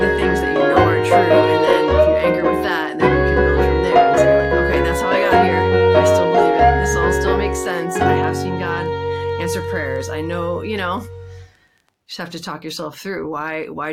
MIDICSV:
0, 0, Header, 1, 5, 480
1, 0, Start_track
1, 0, Key_signature, 6, "major"
1, 0, Tempo, 560748
1, 663, Time_signature, 4, 2, 24, 8
1, 3544, Tempo, 591133
1, 4504, Tempo, 634249
1, 5464, Tempo, 701754
1, 6424, Tempo, 745342
1, 10151, End_track
2, 0, Start_track
2, 0, Title_t, "Resonator guitar played with a steel bar"
2, 0, Program_c, 0, 25
2, 0, Note_on_c, 0, 66, 75
2, 0, Note_on_c, 0, 75, 86
2, 296, Note_off_c, 0, 75, 0
2, 296, Note_on_c, 0, 73, 86
2, 474, Note_off_c, 0, 73, 0
2, 476, Note_off_c, 0, 66, 0
2, 477, Note_on_c, 0, 73, 83
2, 512, Note_on_c, 0, 65, 69
2, 653, Note_on_c, 0, 78, 112
2, 662, Note_off_c, 0, 65, 0
2, 662, Note_off_c, 0, 73, 0
2, 679, Note_on_c, 0, 72, 83
2, 956, Note_off_c, 0, 72, 0
2, 959, Note_on_c, 0, 77, 89
2, 973, Note_off_c, 0, 78, 0
2, 985, Note_on_c, 0, 68, 69
2, 1006, Note_off_c, 0, 77, 0
2, 1029, Note_off_c, 0, 68, 0
2, 1114, Note_on_c, 0, 75, 91
2, 1143, Note_on_c, 0, 66, 69
2, 1426, Note_off_c, 0, 75, 0
2, 1427, Note_off_c, 0, 66, 0
2, 1430, Note_on_c, 0, 73, 85
2, 1454, Note_on_c, 0, 65, 64
2, 1479, Note_off_c, 0, 73, 0
2, 1499, Note_off_c, 0, 65, 0
2, 1608, Note_on_c, 0, 75, 84
2, 1629, Note_on_c, 0, 66, 73
2, 2364, Note_off_c, 0, 75, 0
2, 2375, Note_off_c, 0, 66, 0
2, 2595, Note_on_c, 0, 73, 87
2, 2609, Note_on_c, 0, 66, 63
2, 3177, Note_off_c, 0, 73, 0
2, 3177, Note_on_c, 0, 71, 87
2, 3350, Note_off_c, 0, 66, 0
2, 3386, Note_on_c, 0, 77, 107
2, 3391, Note_on_c, 0, 68, 76
2, 3400, Note_off_c, 0, 71, 0
2, 3545, Note_off_c, 0, 68, 0
2, 3558, Note_off_c, 0, 77, 0
2, 3567, Note_on_c, 0, 68, 69
2, 3570, Note_on_c, 0, 75, 88
2, 3996, Note_off_c, 0, 68, 0
2, 3998, Note_off_c, 0, 75, 0
2, 4334, Note_on_c, 0, 73, 96
2, 4347, Note_on_c, 0, 65, 69
2, 4502, Note_off_c, 0, 65, 0
2, 4507, Note_on_c, 0, 78, 105
2, 4512, Note_off_c, 0, 73, 0
2, 4519, Note_on_c, 0, 70, 83
2, 4855, Note_off_c, 0, 78, 0
2, 4855, Note_on_c, 0, 77, 105
2, 4952, Note_off_c, 0, 70, 0
2, 4974, Note_on_c, 0, 75, 79
2, 4990, Note_off_c, 0, 77, 0
2, 4991, Note_on_c, 0, 66, 65
2, 5272, Note_off_c, 0, 66, 0
2, 5276, Note_on_c, 0, 77, 83
2, 5295, Note_off_c, 0, 75, 0
2, 5298, Note_on_c, 0, 68, 74
2, 5459, Note_off_c, 0, 68, 0
2, 5459, Note_off_c, 0, 77, 0
2, 5462, Note_on_c, 0, 78, 88
2, 5481, Note_on_c, 0, 70, 72
2, 5975, Note_off_c, 0, 78, 0
2, 5975, Note_on_c, 0, 77, 88
2, 6215, Note_off_c, 0, 77, 0
2, 6224, Note_off_c, 0, 70, 0
2, 6432, Note_on_c, 0, 78, 82
2, 8628, Note_off_c, 0, 78, 0
2, 10151, End_track
3, 0, Start_track
3, 0, Title_t, "Soprano saxophone"
3, 0, Program_c, 1, 64
3, 0, Note_on_c, 1, 68, 100
3, 619, Note_on_c, 1, 72, 84
3, 631, Note_off_c, 1, 68, 0
3, 660, Note_on_c, 1, 70, 127
3, 673, Note_off_c, 1, 72, 0
3, 2409, Note_off_c, 1, 70, 0
3, 2570, Note_on_c, 1, 68, 99
3, 3054, Note_on_c, 1, 70, 105
3, 3066, Note_off_c, 1, 68, 0
3, 3546, Note_on_c, 1, 68, 104
3, 3558, Note_off_c, 1, 70, 0
3, 4018, Note_on_c, 1, 71, 116
3, 4030, Note_off_c, 1, 68, 0
3, 4496, Note_on_c, 1, 70, 117
3, 4508, Note_off_c, 1, 71, 0
3, 5465, Note_on_c, 1, 68, 98
3, 5476, Note_off_c, 1, 70, 0
3, 5926, Note_off_c, 1, 68, 0
3, 5930, Note_on_c, 1, 66, 79
3, 6397, Note_off_c, 1, 66, 0
3, 6429, Note_on_c, 1, 70, 88
3, 8625, Note_off_c, 1, 70, 0
3, 10151, End_track
4, 0, Start_track
4, 0, Title_t, "Ukulele"
4, 0, Program_c, 2, 24
4, 0, Note_on_c, 2, 70, 56
4, 5, Note_on_c, 2, 66, 56
4, 13, Note_on_c, 2, 61, 47
4, 172, Note_off_c, 2, 61, 0
4, 174, Note_on_c, 2, 68, 60
4, 177, Note_off_c, 2, 70, 0
4, 179, Note_off_c, 2, 66, 0
4, 182, Note_on_c, 2, 61, 71
4, 189, Note_on_c, 2, 66, 65
4, 191, Note_on_c, 2, 70, 71
4, 650, Note_off_c, 2, 68, 0
4, 653, Note_off_c, 2, 66, 0
4, 654, Note_off_c, 2, 61, 0
4, 654, Note_on_c, 2, 68, 75
4, 656, Note_on_c, 2, 66, 78
4, 657, Note_on_c, 2, 63, 86
4, 660, Note_off_c, 2, 70, 0
4, 664, Note_on_c, 2, 72, 94
4, 940, Note_off_c, 2, 72, 0
4, 951, Note_on_c, 2, 72, 58
4, 955, Note_off_c, 2, 66, 0
4, 960, Note_off_c, 2, 63, 0
4, 964, Note_off_c, 2, 68, 0
4, 965, Note_on_c, 2, 66, 48
4, 970, Note_on_c, 2, 63, 43
4, 1118, Note_off_c, 2, 63, 0
4, 1126, Note_off_c, 2, 66, 0
4, 1127, Note_on_c, 2, 68, 61
4, 1128, Note_on_c, 2, 63, 69
4, 1132, Note_off_c, 2, 72, 0
4, 1136, Note_on_c, 2, 66, 71
4, 1143, Note_on_c, 2, 72, 61
4, 1424, Note_off_c, 2, 72, 0
4, 1433, Note_off_c, 2, 66, 0
4, 1434, Note_on_c, 2, 72, 52
4, 1440, Note_off_c, 2, 68, 0
4, 1441, Note_off_c, 2, 63, 0
4, 1443, Note_on_c, 2, 66, 51
4, 1450, Note_on_c, 2, 63, 39
4, 1905, Note_off_c, 2, 72, 0
4, 1911, Note_off_c, 2, 66, 0
4, 1915, Note_on_c, 2, 72, 64
4, 1921, Note_on_c, 2, 66, 52
4, 1923, Note_off_c, 2, 63, 0
4, 1934, Note_on_c, 2, 63, 52
4, 2081, Note_off_c, 2, 63, 0
4, 2086, Note_on_c, 2, 68, 67
4, 2087, Note_off_c, 2, 66, 0
4, 2091, Note_on_c, 2, 63, 68
4, 2093, Note_off_c, 2, 72, 0
4, 2098, Note_on_c, 2, 66, 72
4, 2102, Note_on_c, 2, 72, 71
4, 2573, Note_off_c, 2, 63, 0
4, 2574, Note_off_c, 2, 66, 0
4, 2575, Note_off_c, 2, 68, 0
4, 2578, Note_on_c, 2, 68, 78
4, 2579, Note_off_c, 2, 72, 0
4, 2581, Note_on_c, 2, 61, 80
4, 2585, Note_on_c, 2, 66, 86
4, 2586, Note_on_c, 2, 71, 94
4, 2868, Note_off_c, 2, 71, 0
4, 2877, Note_off_c, 2, 66, 0
4, 2879, Note_on_c, 2, 71, 61
4, 2884, Note_off_c, 2, 68, 0
4, 2886, Note_off_c, 2, 61, 0
4, 2887, Note_on_c, 2, 66, 49
4, 2895, Note_on_c, 2, 61, 43
4, 3050, Note_off_c, 2, 61, 0
4, 3054, Note_on_c, 2, 68, 59
4, 3055, Note_off_c, 2, 71, 0
4, 3059, Note_off_c, 2, 66, 0
4, 3061, Note_on_c, 2, 61, 67
4, 3071, Note_on_c, 2, 66, 73
4, 3074, Note_on_c, 2, 71, 74
4, 3345, Note_off_c, 2, 71, 0
4, 3352, Note_off_c, 2, 66, 0
4, 3355, Note_on_c, 2, 71, 61
4, 3361, Note_off_c, 2, 61, 0
4, 3362, Note_on_c, 2, 66, 49
4, 3366, Note_off_c, 2, 68, 0
4, 3371, Note_on_c, 2, 61, 43
4, 3529, Note_off_c, 2, 61, 0
4, 3536, Note_off_c, 2, 71, 0
4, 3538, Note_on_c, 2, 68, 80
4, 3540, Note_on_c, 2, 61, 75
4, 3541, Note_off_c, 2, 66, 0
4, 3545, Note_on_c, 2, 65, 80
4, 3546, Note_on_c, 2, 71, 75
4, 3835, Note_off_c, 2, 71, 0
4, 3840, Note_off_c, 2, 65, 0
4, 3842, Note_off_c, 2, 68, 0
4, 3843, Note_off_c, 2, 61, 0
4, 3845, Note_on_c, 2, 71, 61
4, 3850, Note_on_c, 2, 65, 57
4, 3854, Note_on_c, 2, 61, 45
4, 4008, Note_off_c, 2, 61, 0
4, 4011, Note_on_c, 2, 68, 69
4, 4015, Note_off_c, 2, 65, 0
4, 4017, Note_off_c, 2, 71, 0
4, 4018, Note_on_c, 2, 61, 70
4, 4025, Note_on_c, 2, 65, 74
4, 4026, Note_on_c, 2, 71, 74
4, 4495, Note_off_c, 2, 68, 0
4, 4498, Note_on_c, 2, 68, 79
4, 4501, Note_off_c, 2, 61, 0
4, 4504, Note_off_c, 2, 65, 0
4, 4504, Note_on_c, 2, 61, 80
4, 4505, Note_off_c, 2, 71, 0
4, 4507, Note_on_c, 2, 66, 87
4, 4508, Note_on_c, 2, 70, 85
4, 4794, Note_off_c, 2, 70, 0
4, 4800, Note_off_c, 2, 68, 0
4, 4802, Note_off_c, 2, 66, 0
4, 4803, Note_off_c, 2, 61, 0
4, 4803, Note_on_c, 2, 70, 55
4, 4811, Note_on_c, 2, 66, 52
4, 4819, Note_on_c, 2, 61, 41
4, 4969, Note_off_c, 2, 61, 0
4, 4973, Note_off_c, 2, 66, 0
4, 4973, Note_on_c, 2, 68, 55
4, 4974, Note_off_c, 2, 70, 0
4, 4978, Note_on_c, 2, 61, 68
4, 4983, Note_on_c, 2, 66, 69
4, 4985, Note_on_c, 2, 70, 69
4, 5267, Note_off_c, 2, 70, 0
4, 5273, Note_off_c, 2, 66, 0
4, 5276, Note_on_c, 2, 70, 54
4, 5280, Note_off_c, 2, 61, 0
4, 5282, Note_on_c, 2, 66, 47
4, 5285, Note_off_c, 2, 68, 0
4, 5289, Note_on_c, 2, 61, 46
4, 5758, Note_off_c, 2, 70, 0
4, 5758, Note_on_c, 2, 70, 57
4, 5763, Note_off_c, 2, 66, 0
4, 5766, Note_on_c, 2, 66, 50
4, 5769, Note_off_c, 2, 61, 0
4, 5771, Note_on_c, 2, 61, 47
4, 5919, Note_off_c, 2, 61, 0
4, 5919, Note_off_c, 2, 70, 0
4, 5921, Note_off_c, 2, 66, 0
4, 5922, Note_on_c, 2, 68, 59
4, 5927, Note_on_c, 2, 61, 63
4, 5929, Note_on_c, 2, 66, 64
4, 5933, Note_on_c, 2, 70, 64
4, 6392, Note_off_c, 2, 68, 0
4, 6395, Note_on_c, 2, 68, 73
4, 6432, Note_off_c, 2, 61, 0
4, 6434, Note_on_c, 2, 61, 79
4, 6458, Note_off_c, 2, 66, 0
4, 6461, Note_on_c, 2, 66, 71
4, 6484, Note_off_c, 2, 70, 0
4, 6487, Note_on_c, 2, 70, 85
4, 8651, Note_off_c, 2, 68, 0
4, 8688, Note_off_c, 2, 61, 0
4, 8715, Note_off_c, 2, 66, 0
4, 8741, Note_off_c, 2, 70, 0
4, 10151, End_track
5, 0, Start_track
5, 0, Title_t, "Upright bass"
5, 0, Program_c, 3, 32
5, 0, Note_on_c, 3, 37, 80
5, 331, Note_off_c, 3, 37, 0
5, 662, Note_on_c, 3, 44, 112
5, 1284, Note_off_c, 3, 44, 0
5, 1617, Note_on_c, 3, 39, 90
5, 2240, Note_off_c, 3, 39, 0
5, 2567, Note_on_c, 3, 37, 108
5, 3199, Note_off_c, 3, 37, 0
5, 3540, Note_on_c, 3, 37, 93
5, 4165, Note_off_c, 3, 37, 0
5, 4495, Note_on_c, 3, 42, 108
5, 5123, Note_off_c, 3, 42, 0
5, 5459, Note_on_c, 3, 37, 92
5, 6086, Note_off_c, 3, 37, 0
5, 6420, Note_on_c, 3, 30, 95
5, 8616, Note_off_c, 3, 30, 0
5, 10151, End_track
0, 0, End_of_file